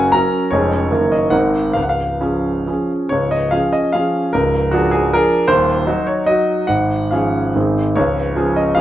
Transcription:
Already playing: F#1 F#2 F#3 C#4 A#4 F#5 G#5
0.12 F#3 C#4 A#4 A#5
0.51 F1 F2 G#3 C#4 G#4 C#5
0.90 F#1 F#2 D#3 A#3 A#4
1.12 D#5
1.30 G#1 G#2 D#3 C4 A#4 F#5
1.73 C#1 C#2 F5
1.82 F#5
1.89 F5
2.20 F3 C#4 G#4
2.67 F3 C#4 G#4
3.09 C#1 C#2 C#5
3.31 D#5
3.51 F3 C#4 G#4 F5
3.73 D#5
3.92 F3 C#4 G#4 F5
4.33 C#1 C#2 A#4
4.71 F3 D4 F#4 G#4
4.91 G#4
5.13 F3 D4 G#4 A#4
5.48 D#1 D#2 C5
5.87 F#3 D#4 F#4
6.07 C#5
6.26 F#3 D#4 F#4 D#5
6.67 G#1 G#2 F#5
7.11 F3 C#4 G#4 F5
7.55 G#1 G#2 D#3 C4 G#4
7.96 C#1 C#2 C#5
8.36 F3 C#4 G#4
8.56 D#5
8.75 F3 C#4 G#4 F5

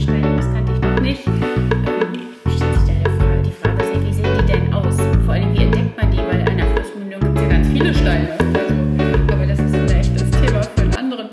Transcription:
0.08 D2 F#4 A4
0.23 C#4 D4 F#4 A4
0.38 B1
0.68 F#4 A4
0.82 B1 B3 D4 F#4 A4
0.97 cross-stick
1.27 A1 F#4 A4
1.42 B3 D4 F#4 A4
1.56 B1
1.71 cross-stick
1.86 B3 D4 F#4 A4
2.01 cross-stick
2.46 E1 F#4 A4
2.61 B3 D4 F#4 A4
2.75 F#1, kick
3.05 F#4 A4, cross-stick
3.20 F#1 A3 C#4 F#4 A4, kick
3.65 G#1 F#4 A4, cross-stick
3.79 A3 C#4 F#4 A4, cross-stick
3.94 F#1
4.24 A3 C#4 F#4 B4
4.39 E1, kick, cross-stick
4.54 cross-stick
4.83 F#1 F#4 A4
4.98 A3 C#4 F#4 A4
5.13 A1, kick
5.43 E4 G#4
5.57 A1 A3 C#4 E4 G#4, kick
5.73 cross-stick
6.02 G#1 E4 G#4, kick
6.17 A3 C#4 E4 G#4
6.32 A1
6.47 cross-stick
6.61 A3 C#4 E4 G#4, kick
6.77 cross-stick
7.21 C#2 E4 G#4
7.36 A3 C#4 E4 G#4
7.51 D2, kick
7.80 D4 F#4, cross-stick
7.95 D2 A3 C#4 D4 E4, kick
8.40 E2 D4 F#4, cross-stick
8.55 A3 C#4 D4 F#4, cross-stick
8.69 D2
8.99 A3 C#4 D4 F#4
9.14 C#2, kick, cross-stick
9.29 cross-stick
9.59 D2 D4 F#4
9.73 A3 C#4 D4 F#4
9.88 B1, kick, shaker
10.03 shaker
10.18 D4 F#4, shaker
10.33 B1 A3 B3 D4 F#4, kick, shaker
10.47 cross-stick, shaker
10.62 shaker
10.77 A1 D4 F#4, kick, shaker
10.92 A3 B3 D4 F#4, shaker

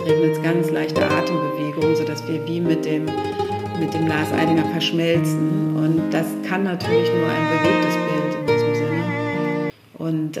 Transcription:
0.00 C5
0.09 D#3 A#4
0.95 C4 D#4 G4 C5
1.01 D5
1.10 C5
1.81 A#2 A#4
2.65 C4 D#4 G4
3.07 G#4
3.17 G#4
3.24 G#4
3.32 G#4
3.39 G#4
3.45 G#4
3.49 G#2 G#4
3.59 G#4
3.66 G#4
3.74 G#4
3.81 G#4
3.88 G#4
3.94 G#4
4.02 G#4
4.09 G#4
4.17 G#4
4.23 G#4
4.31 G#3 C4 D#4 G#4
4.38 G#4
4.47 G#4
4.57 G#4
4.64 G#4
5.14 D#3
5.97 G#3 C4 D#4
6.80 A#2 D#4
6.84 A#4
7.64 F3 A#3 D#4 C5
8.46 A#2 D4 A#4
9.33 D3 F3 A#3

